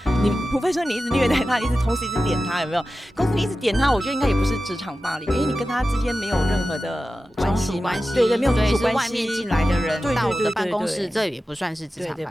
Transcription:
<<
  \new Staff \with { instrumentName = "Bandoneon" } { \time 4/4 \key b \minor \tempo 4 = 114 d'''4 r8 fis'''8 d'''8 e'''16 fis'''16 cis'''16 d'''16 e'''8~ | e'''4 r2 g'''16 fis'''16 e'''8 | d'''4 r8 fis'''8 e'''8 d'''16 cis'''16 d'''16 e'''16 fis'''8~ | fis'''4 r2 g'''16 fis'''16 e'''8 |
d'''4 r8 fis'''8 \tuplet 3/2 { d'''8 e'''8 fis'''8 } d'''8 e'''8 | }
  \new Staff \with { instrumentName = "Upright piano" } { \clef bass \time 4/4 \key b \minor <b,, b, d fis b fis'>8 r4. <fis,, fis, d fis b fis'>8 r8 <b,, b,>8 r8 | <a,, a, d fis a fis'>8 r4. <a,, a, d fis a fis'>8 r8 <a,, a,>8 r8 | <g,, g, d g b g'>8 r4. <d, d g b g'>8 r8 <g,, g,>8 r8 | <fis, cis fis b fis'>8 r4. <fis, cis fis ais fis'>8 r8 <cis, cis>8 r8 |
<b,, b, d fis b fis'>8 r4. <fis,, fis, d fis b fis'>8 r8 <b,, b,>8 r8 | }
  \new Staff \with { instrumentName = "Upright bass" } { \clef bass \time 4/4 \key b \minor b,,8 r4. fis,,8 r8 b,,8 r8 | a,,8 r4. a,,8 r8 a,,8 r8 | g,,8 r4. d,8 r8 g,,8 r8 | fis,,8 r4. fis,,8 r8 cis,8 r8 |
b,,8 r4. fis,,8 r8 b,,8 r8 | }
>>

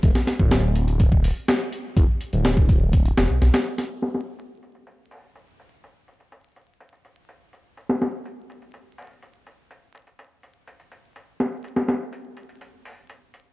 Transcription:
<<
  \new Staff \with { instrumentName = "Detuned saw bass" } { \clef bass \time 4/4 \key d \mixolydian \tempo 4 = 124 e,,16 r8 d,,4.~ d,,16 r4. | e,,16 r8 d,,4. r16 e,,16 b,,16 b,,16 r8. | r1 | r1 |
r1 | r1 | r1 | }
  \new DrumStaff \with { instrumentName = "Drums" } \drummode { \time 4/4 <hh bd>16 sn16 <hh sn>16 bd16 <hh sn>8 hh16 hh16 <hh bd>16 bd16 hho8 <hh sn>8 hh8 | <hh bd>8 hh16 hh16 <hh sn>16 bd16 <hh bd>8 <hh bd>16 hh16 <hh sn>8 <hh sn>16 <hh sn>8 <hh sn>16 | hh16 sn16 <hh sn>8 hh8 hh16 hh16 hh8 hho8 hh8 hh8 | hh8 hh16 hh16 hh8 hh8 hh16 hh16 hh8 hh8 hh8 |
hh16 sn16 <hh sn>8 hh8 hh16 hh16 hh8 hho8 hh8 hh8 | hh8 hh16 hh16 hh8 hh8 hh16 hh16 hh8 hh8 <hh sn>8 | hh16 sn16 <hh sn>8 hh8 hh16 hh16 hh8 hho8 hh8 hh8 | }
>>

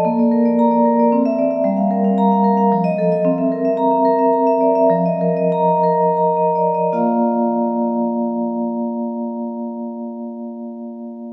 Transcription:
\new Staff \with { instrumentName = "Vibraphone" } { \time 3/4 \key bes \major \tempo 4 = 101 << { r4 bes''8 r8. e''8 r16 | r4 bes''8 r8. ees''8 r16 | r4 bes''8 r4. | r4 bes''8 r4. |
<bes f' d'' f'' bes''>2.~ | <bes f' d'' f'' bes''>2. | } \\ { bes16 d''16 bes'16 d''8 d''16 bes'16 d''16 c'8 d''16 e''16 | g16 f''16 bes'16 f''8 f''16 bes'16 f''16 f8 a'16 ees''16 | c'16 e''16 bes'16 e''8 e''16 bes'16 e''16 bes''16 e''16 d''16 e''16 | f16 ees''16 bes'16 ees''8 ees''16 bes'16 ees''16 bes''16 ees''16 d''16 ees''16 |
r2. | r2. | } >> }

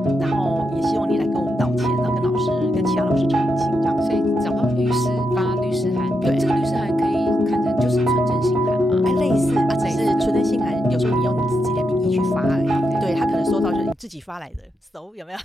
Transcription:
<<
  \new Staff \with { instrumentName = "Felt piano" } { \time 3/4 \key cis \minor \tempo 4 = 116 << { r8 gis''8 r2 | r8 b''8 r2 | r8 gis''8 r2 | r8 b''8 r2 |
r8 gis''8 r2 | r8 b''8 r2 | r8 gis''8 r2 | r8 b''8 r2 |
r8 gis''8 r2 | } \\ { e''16 e'8 e''16 gis''16 e'16 gis''16 e''16 e'16 gis16 gis''16 e''16 | dis''16 fis'8 dis''16 b''16 fis'16 b''16 dis''16 fis'16 fis16 b''16 dis''16 | e''16 e'8 e''16 gis''16 e'16 gis''16 e''16 e'16 gis16 gis''16 e''16 | dis''16 fis'8 dis''16 b''16 fis'16 b''16 dis''16 fis'16 fis16 b''16 dis''16 |
e''16 e'8 e''16 gis''16 e'16 gis''16 e''16 e'16 gis16 gis''16 e''16 | dis''16 fis'8 dis''16 b''16 fis'16 b''16 dis''16 fis'16 fis16 b''16 dis''16 | e''16 e'8 e''16 gis''16 e'16 gis''16 e''16 e'16 gis16 gis''16 e''16 | dis''16 fis'8 dis''16 b''16 fis'16 b''16 dis''16 fis'16 fis16 b''16 dis''16 |
e''16 e'8 e''16 gis''16 e'16 gis''16 e''16 e'16 gis16 gis''16 e''16 | } >> }
  \new Staff \with { instrumentName = "Felt piano" } { \clef bass \time 3/4 \key cis \minor cis2 gis8 r8 | b,2 dis'8 r8 | cis2 gis8 r8 | b,2. |
cis2 gis8 r8 | b,2. | cis2 gis8 r8 | b,2. |
cis2 gis8 r8 | }
>>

